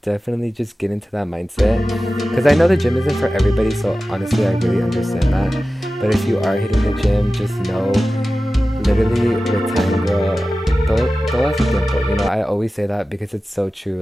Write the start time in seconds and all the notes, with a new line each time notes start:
1.57 G2 A3 A#3 F4, kick, ride
1.89 ride
2.19 F4, ride
2.45 F#4
2.49 F2 G4, snare, ride
2.80 ride
3.09 snare, ride
3.39 A2, kick, ride
3.70 ride
3.86 F4
4.01 ride
4.16 D4
4.31 A#2, snare, ride
4.61 F3 A#3, ride
4.92 ride
5.20 C3 A#3 D4 D#4, kick, ride
5.52 ride
5.82 F4, ride
6.09 F#4, ride
6.14 G2 G4, snare
6.43 ride
6.73 A#3 D4 D#4, kick, snare, ride
7.03 A#2, kick, ride
7.34 ride
7.49 F4
7.64 ride
7.79 C4
7.94 A2, snare, ride
8.24 C4, ride
8.54 kick, ride
8.84 G2 A#3 F4 A4, kick, ride
9.16 ride
9.44 C4, ride
9.74 F2 A3 A#3 D4 F4, snare, ride
10.05 G4, ride
10.37 ride
10.67 D2 A#4, kick, ride
10.97 C5, ride
11.27 A#4 D5, ride
11.58 C2, snare, ride
11.88 ride
12.19 snare, ride